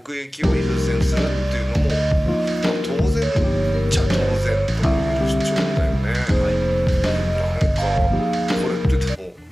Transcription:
0.42 fingered electric bass C2, tine electric piano F3 A#3 D#4 G4, vibraphone A#4, kick, ride
1.01 kick, ride
1.12 vibraphone D#5
1.17 vibraphone D5, snare, hi-hat pedal, ride
1.75 fingered electric bass D2, kick, ride
1.90 vibraphone D#5, ride
2.12 kick
2.26 tine electric piano F3 A#3 D#4 F4
2.47 ride
2.63 vibraphone A#4, snare, hi-hat pedal, ride
2.99 fingered electric bass D2, kick
3.22 vibraphone C#5, ride
3.35 fingered electric bass G1, tine electric piano F3 A#3 D#4 F4, kick, ride
3.44 tine electric piano G4
3.74 vibraphone A#4
3.94 kick, ride
4.06 vibraphone C#5
4.10 vibraphone C5, snare, hi-hat pedal, ride
4.48 vibraphone C#5
4.68 fingered electric bass A1, ride
4.82 fingered electric bass C2, tine electric piano D3 G3 C4 E4, vibraphone E5, kick, ride
5.18 tine electric piano D3 G3 C4 G4
5.40 ride
5.56 snare, hi-hat pedal, ride
5.77 kick
5.93 fingered electric bass C2
6.15 ride
6.28 fingered electric bass F1, tine electric piano F3 A#3 D#4 G#4, vibraphone C5, kick, ride
6.87 kick, ride
7.04 vibraphone D#5, snare, hi-hat pedal, ride
7.61 fingered electric bass G1, kick, ride
7.76 vibraphone F5, ride
7.98 kick
8.10 tine electric piano F3 A#3 D#4 G4
8.20 tine electric piano G#4
8.33 ride
8.48 vibraphone A#4, snare, hi-hat pedal, ride
8.85 fingered electric bass C2, kick
9.07 vibraphone D5, ride

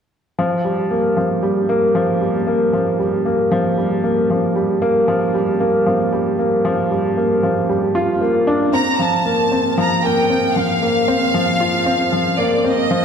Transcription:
0.39 upright piano F3
0.65 upright piano G3
0.91 upright piano A#3
1.17 upright piano F3
1.43 upright piano G3
1.69 upright piano A#3
1.95 upright piano F3
2.21 upright piano G3
2.47 upright piano A#3
2.73 upright piano F3
2.99 upright piano G3
3.25 upright piano A#3
3.51 upright piano F3
3.77 upright piano G3
4.04 upright piano A#3
4.30 upright piano F3
4.56 upright piano G3
4.82 upright piano A#3
5.08 upright piano F3
5.34 upright piano G3
5.60 upright piano A#3
5.86 upright piano F3
6.12 upright piano G3
6.39 upright piano A#3
6.65 upright piano F3
6.91 upright piano G3
7.17 upright piano A#3
7.43 upright piano F3
7.69 upright piano G3
7.95 upright piano F4
8.21 upright piano A#3
8.47 upright piano D4
8.73 upright piano C4, violin section A#5
8.99 upright piano F3, violin section A5
9.26 upright piano A#3
9.52 upright piano C4
9.78 upright piano F3, violin section A#5
10.04 upright piano A#3, violin section G5
10.30 upright piano C4
10.56 upright piano F3, violin section F5
10.82 upright piano A#3
11.08 upright piano C4
11.34 upright piano F3
11.60 upright piano F4
11.86 upright piano C4
12.12 upright piano F3
12.38 upright piano A#3, violin section D5
12.64 upright piano C4, violin section D#5
12.91 upright piano F3

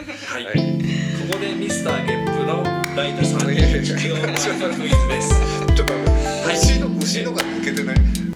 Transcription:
0.54 fm electric piano D3 F3 A3 C4 E4
1.32 finger snap
1.70 nylon-string guitar D5
1.89 nylon-string guitar B4
2.08 nylon-string guitar A4
2.27 nylon-string guitar G4
2.65 nylon-string guitar F4
2.84 finger snap
3.20 fm electric piano D3 F3 A3 C4 E4
3.58 fm electric piano D3 G3 B3 C4 E4, kick
4.36 finger snap
4.92 nylon-string guitar C5, kick
5.11 nylon-string guitar A4
5.30 nylon-string guitar G4, kick
5.68 nylon-string guitar E4, kick
5.88 fm electric piano D4 G4 D5, finger snap
6.07 fm electric piano E4 A4 E5, kick
6.26 fm electric piano G5
6.45 fm electric piano E4 B4
6.62 fm electric piano F3 G3 A3 C4 E4, kick, closed hi-hat
7.01 closed hi-hat
7.38 finger snap, closed hi-hat
7.77 closed hi-hat
7.96 kick
8.15 closed hi-hat

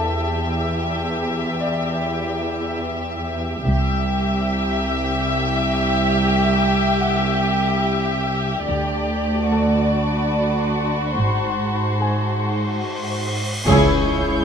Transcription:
Already playing: cello section E2, violin section G4 E5, grand piano A4 A5 D6
1.60 grand piano D5
3.66 double bass section C2, cello section C2, violin section G4 E5
7.00 grand piano F#5
8.66 cello section D2, double bass section D2, violin section D5 A5
9.51 violin section F#4 B5, grand piano A4 A5
10.37 violin section C6
11.16 double bass section G#1, cello section G#2, violin section C5, cymbal swell
12.00 grand piano G#4 G#5
12.30 violin section C6
13.66 cello section C#2 C#3, double bass section C#2, viola section E4, violin section G#4 C#5 C#6 G6, impact
14.09 cello section C#3

